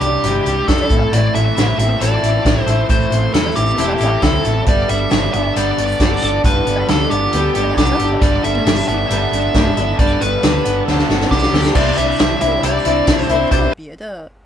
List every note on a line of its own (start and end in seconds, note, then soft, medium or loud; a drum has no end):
0.00 0.16 C2 medium
0.00 0.46 C3 medium
0.00 0.71 E3 medium
0.00 0.66 D4 medium
0.00 0.25 D4 soft
0.00 0.23 E4 medium
0.00 0.69 G4 medium
0.00 0.24 G4 soft
0.00 closed hi-hat medium
0.05 0.24 G3 soft
0.24 0.39 G1 medium
0.24 0.46 C3 medium
0.24 0.47 E3 medium
0.24 0.47 G3 medium
0.24 0.46 D4 medium
0.24 2.00 E4 medium
0.24 0.44 G4 medium
0.24 closed hi-hat medium
0.45 0.60 C2 medium
0.45 0.69 G3 soft
0.45 0.69 D4 soft
0.45 0.68 G4 medium
0.45 closed hi-hat medium
0.68 0.83 F2 medium
0.68 0.90 E3 medium
0.68 0.91 G3 medium
0.68 0.91 D4 medium
0.68 1.14 A4 medium
0.68 kick medium
0.68 snare medium
0.68 closed hi-hat medium
0.72 0.89 G4 medium
0.90 1.05 A1 medium
0.90 1.12 A2 medium
0.90 1.13 C4 soft
0.90 1.13 E4 soft
0.90 1.12 A4 medium
0.90 kick loud
0.90 closed hi-hat medium
1.12 1.27 A1 medium
1.12 1.35 A2 medium
1.12 1.35 E3 medium
1.12 1.35 C4 medium
1.12 1.35 E4 medium
1.12 1.33 A4 medium
1.12 1.34 D5 loud
1.12 closed hi-hat medium
1.34 1.49 A1 medium
1.34 2.45 E3 medium
1.34 1.57 C4 soft
1.34 1.57 E4 soft
1.34 1.57 A4 soft
1.34 1.78 E5 medium
1.34 closed hi-hat medium
1.56 1.71 A1 medium
1.56 1.79 E3 medium
1.56 1.80 C4 medium
1.56 1.79 E4 medium
1.56 1.77 A4 medium
1.56 snare loud
1.56 closed hi-hat medium
1.78 1.93 A1 medium
1.78 2.01 C4 soft
1.78 2.01 E4 soft
1.78 2.01 A4 soft
1.78 2.02 E5 medium
1.78 closed hi-hat medium
2.00 2.15 A1 medium
2.00 2.23 A2 medium
2.00 2.23 E3 medium
2.00 2.24 C4 medium
2.00 2.24 E4 medium
2.00 2.22 A4 medium
2.00 2.62 D5 medium
2.00 closed hi-hat medium
2.23 2.38 A1 medium
2.23 2.45 C4 medium
2.23 2.45 E4 soft
2.23 2.45 A4 soft
2.23 closed hi-hat medium
2.45 2.60 A1 medium
2.45 2.67 E3 medium
2.45 2.68 C4 medium
2.45 2.68 E4 medium
2.45 2.66 A4 medium
2.45 kick medium
2.45 snare loud
2.45 closed hi-hat medium
2.62 2.86 C5 medium
2.66 2.82 A1 medium
2.66 2.89 C4 soft
2.66 2.89 E4 medium
2.66 2.89 A4 medium
2.66 closed hi-hat medium
2.89 3.04 A1 medium
2.89 3.11 A2 medium
2.89 3.12 E3 medium
2.89 3.12 C4 medium
2.89 3.11 E4 medium
2.89 3.09 A4 medium
2.89 3.33 C5 medium
2.89 kick loud
2.89 closed hi-hat medium
3.10 3.26 A1 medium
3.10 4.23 E3 medium
3.10 3.33 C4 soft
3.10 3.34 E4 soft
3.10 3.33 A4 soft
3.10 closed hi-hat medium
3.33 3.48 E2 medium
3.33 3.55 E3 medium
3.33 3.56 C4 medium
3.33 3.55 E4 medium
3.33 3.57 A4 medium
3.33 3.53 A4 medium
3.33 snare loud
3.33 closed hi-hat medium
3.55 3.71 A1 medium
3.55 3.77 C4 soft
3.55 3.77 E4 soft
3.55 4.24 G4 medium
3.55 3.77 A4 soft
3.55 closed hi-hat medium
3.77 3.93 E1 medium
3.77 4.00 A2 medium
3.77 4.00 E3 medium
3.77 4.00 C4 medium
3.77 4.01 E4 medium
3.77 3.99 A4 medium
3.77 closed hi-hat medium
4.00 4.15 A1 medium
4.00 4.22 C4 soft
4.00 4.23 E4 medium
4.00 4.22 A4 medium
4.00 closed hi-hat medium
4.22 4.37 D2 medium
4.22 4.44 E3 medium
4.22 4.45 C4 medium
4.22 4.45 E4 medium
4.22 4.64 A4 medium
4.22 4.43 A4 medium
4.22 kick medium
4.22 snare loud
4.22 closed hi-hat medium
4.44 4.60 A1 medium
4.44 4.67 C4 soft
4.44 4.67 E4 soft
4.44 4.67 A4 soft
4.44 closed hi-hat medium
4.66 4.82 G1 loud
4.66 4.89 G3 medium
4.66 4.89 B3 medium
4.66 4.89 D4 medium
4.66 4.87 A4 medium
4.66 4.90 D5 medium
4.66 kick medium
4.66 closed hi-hat medium
4.88 5.04 G1 medium
4.88 6.25 G3 medium
4.88 5.11 B3 soft
4.88 5.12 D4 soft
4.88 5.11 A4 medium
4.88 5.32 E5 medium
4.88 closed hi-hat medium
5.11 5.26 G1 medium
5.11 5.33 G3 soft
5.11 5.34 B3 medium
5.11 5.34 D4 medium
5.11 5.33 A4 medium
5.11 snare loud
5.11 closed hi-hat medium
5.33 5.49 G1 medium
5.33 5.77 B3 medium
5.33 5.57 D4 soft
5.33 5.56 A4 medium
5.33 5.54 E5 medium
5.33 closed hi-hat medium
5.37 5.56 B3 soft
5.55 5.71 G1 medium
5.55 5.78 G3 medium
5.55 5.79 B3 medium
5.55 5.79 D4 medium
5.55 6.21 A4 medium
5.55 6.41 D5 medium
5.55 closed hi-hat medium
5.59 5.77 A4 medium
5.77 5.93 G1 medium
5.77 7.09 B3 medium
5.77 6.01 D4 soft
5.77 6.00 A4 medium
5.77 closed hi-hat medium
5.82 6.00 B3 soft
6.00 6.14 G1 medium
6.00 6.22 G3 medium
6.00 6.23 B3 medium
6.00 6.23 D4 medium
6.00 kick medium
6.00 snare medium
6.00 closed hi-hat medium
6.04 6.21 A4 medium
6.22 6.37 G1 medium
6.22 6.44 B3 soft
6.22 6.45 D4 soft
6.22 6.44 A4 medium
6.22 closed hi-hat medium
6.44 6.59 G1 medium
6.44 6.66 G3 medium
6.44 6.67 B3 medium
6.44 6.67 D4 medium
6.44 6.65 A4 medium
6.44 6.86 B4 medium
6.44 kick loud
6.44 closed hi-hat medium
6.66 6.82 G1 medium
6.66 8.01 G3 medium
6.66 6.88 B3 soft
6.66 6.89 D4 soft
6.66 6.88 A4 soft
6.66 closed hi-hat medium
6.88 7.04 D2 medium
6.88 7.10 G3 medium
6.88 7.11 B3 medium
6.88 7.11 D4 medium
6.88 7.12 A4 medium
6.88 7.09 A4 medium
6.88 snare loud
6.88 closed hi-hat medium
7.10 7.25 G1 medium
7.10 7.33 B3 soft
7.10 7.33 D4 soft
7.10 7.73 G4 medium
7.10 7.32 A4 medium
7.10 closed hi-hat medium
7.31 7.48 D2 medium
7.31 7.55 G3 medium
7.31 7.56 B3 medium
7.31 7.55 D4 medium
7.31 7.98 A4 medium
7.31 closed hi-hat medium
7.36 7.54 A4 medium
7.53 7.70 G1 medium
7.53 8.87 B3 medium
7.53 7.78 D4 soft
7.53 7.77 A4 medium
7.53 closed hi-hat medium
7.58 7.77 B3 soft
7.77 7.92 C2 medium
7.77 7.99 G3 medium
7.77 8.00 B3 medium
7.77 8.00 D4 medium
7.77 8.23 G4 medium
7.77 7.98 A4 medium
7.77 kick medium
7.77 snare loud
7.77 closed hi-hat medium
7.99 8.14 G1 medium
7.99 8.21 B3 soft
7.99 8.22 D4 soft
7.99 8.21 A4 soft
7.99 closed hi-hat medium
8.22 8.36 G1 loud
8.22 8.44 G3 medium
8.22 8.44 B3 medium
8.22 8.44 D4 medium
8.22 8.43 A4 medium
8.22 8.44 D5 loud
8.22 kick loud
8.22 closed hi-hat medium
8.43 8.58 G1 medium
8.43 9.80 G3 medium
8.43 8.66 B3 soft
8.43 8.66 D4 soft
8.43 8.66 A4 soft
8.43 8.85 E5 loud
8.43 closed hi-hat medium
8.65 8.80 G1 medium
8.65 8.88 G3 medium
8.65 8.89 B3 medium
8.65 8.89 D4 medium
8.65 snare loud
8.65 closed hi-hat medium
8.69 8.87 A4 medium
8.87 9.03 G1 medium
8.87 9.30 B3 medium
8.87 9.11 D4 soft
8.87 9.10 A4 medium
8.87 9.99 E5 medium
8.87 closed hi-hat medium
8.91 9.10 B3 soft
9.10 9.25 G1 medium
9.10 9.32 G3 medium
9.10 9.33 B3 medium
9.10 9.33 D4 medium
9.10 9.31 A4 medium
9.10 closed hi-hat medium
9.32 9.47 G1 medium
9.32 10.42 B3 medium
9.32 9.55 D4 medium
9.32 9.54 A4 medium
9.32 closed hi-hat medium
9.36 9.55 B3 soft
9.54 9.69 G1 medium
9.54 9.76 G3 medium
9.54 9.77 B3 medium
9.54 9.77 D4 medium
9.54 9.76 A4 medium
9.54 kick medium
9.54 snare medium
9.54 closed hi-hat medium
9.77 9.91 G1 medium
9.77 9.99 B3 soft
9.77 10.00 D4 medium
9.77 9.99 A4 medium
9.77 closed hi-hat medium
9.99 10.13 G1 medium
9.99 10.21 G3 medium
9.99 10.21 B3 medium
9.99 10.21 D4 medium
9.99 10.20 A4 medium
9.99 10.21 D5 medium
9.99 kick loud
9.99 closed hi-hat medium
10.21 10.35 G1 medium
10.21 11.31 G3 medium
10.21 10.42 B3 soft
10.21 10.43 D4 soft
10.21 10.43 A4 soft
10.21 10.83 B4 medium
10.21 closed hi-hat medium
10.43 10.58 D2 medium
10.43 10.65 G3 medium
10.43 10.65 B3 medium
10.43 10.66 D4 medium
10.43 10.64 A4 medium
10.43 snare loud
10.43 closed hi-hat medium
10.65 10.80 G1 medium
10.65 10.87 B3 soft
10.65 10.88 D4 soft
10.65 10.87 A4 soft
10.65 closed hi-hat medium
10.86 11.02 D2 medium
10.86 11.09 G3 medium
10.86 11.10 B3 medium
10.86 11.10 D4 medium
10.86 11.52 A4 medium
10.86 snare medium
10.90 11.09 A4 medium
10.99 snare soft
11.08 11.24 G1 medium
11.08 11.75 B3 medium
11.08 11.32 D4 medium
11.08 11.31 A4 medium
11.08 snare medium
11.13 11.31 B3 medium
11.21 snare medium
11.31 11.46 C2 medium
11.31 11.53 G3 medium
11.31 11.54 B3 medium
11.31 11.54 D4 medium
11.31 11.76 G4 medium
11.31 11.52 A4 medium
11.31 kick medium
11.31 snare medium
11.42 snare medium
11.53 11.68 D2 medium
11.53 11.76 B3 soft
11.53 11.76 D4 medium
11.53 11.75 A4 medium
11.53 snare medium
11.65 snare medium
11.73 11.90 C2 medium
11.73 11.97 C3 medium
11.73 11.97 G3 medium
11.73 11.98 C4 medium
11.73 11.98 D4 medium
11.73 11.91 E4 medium
11.73 11.97 E4 medium
11.73 13.73 C5 medium
11.73 11.91 C5 medium
11.73 11.92 D5 medium
11.73 11.96 D5 medium
11.73 13.73 E5 medium
11.73 13.73 D6 medium
11.73 kick loud
11.73 crash medium
11.96 12.12 C2 medium
11.96 13.07 G3 medium
11.96 12.20 D4 soft
11.96 12.64 E4 medium
11.96 12.19 E4 soft
11.96 12.64 C5 medium
11.96 12.65 D5 medium
11.96 12.41 E5 loud
11.96 closed hi-hat medium
12.01 12.19 C4 soft
12.19 12.34 C2 medium
12.19 12.41 G3 medium
12.19 12.42 C4 medium
12.19 12.41 D4 medium
12.19 12.40 E4 medium
12.19 snare loud
12.19 closed hi-hat medium
12.41 12.56 C2 loud
12.41 12.64 C4 soft
12.41 12.64 D4 soft
12.41 12.63 E4 medium
12.41 12.62 E5 loud
12.41 closed hi-hat medium
12.63 12.78 C2 medium
12.63 12.85 C3 medium
12.63 12.86 G3 medium
12.63 12.86 C4 medium
12.63 12.86 D4 medium
12.63 12.84 E4 medium
12.63 13.25 D5 medium
12.63 closed hi-hat medium
12.85 13.00 C2 medium
12.85 13.08 D4 soft
12.85 13.36 E4 medium
12.85 13.07 E4 medium
12.85 13.36 C5 medium
12.85 13.36 D5 medium
12.85 closed hi-hat medium
12.89 13.07 C4 soft
13.07 13.22 C2 medium
13.07 13.29 G3 medium
13.07 13.30 C4 medium
13.07 13.30 D4 medium
13.07 13.29 E4 medium
13.07 kick medium
13.07 snare medium
13.07 closed hi-hat medium
13.25 13.48 C5 medium
13.29 13.44 C2 medium
13.29 13.52 D4 soft
13.29 13.52 E4 medium
13.29 closed hi-hat medium
13.33 13.51 C4 medium
13.51 13.66 C2 medium
13.51 13.73 C3 medium
13.51 13.73 G3 medium
13.51 13.73 C4 medium
13.51 13.73 D4 medium
13.51 13.68 E4 medium
13.51 13.72 E4 medium
13.51 13.72 C5 loud
13.51 13.69 C5 medium
13.51 13.69 D5 medium
13.51 kick loud
13.51 closed hi-hat medium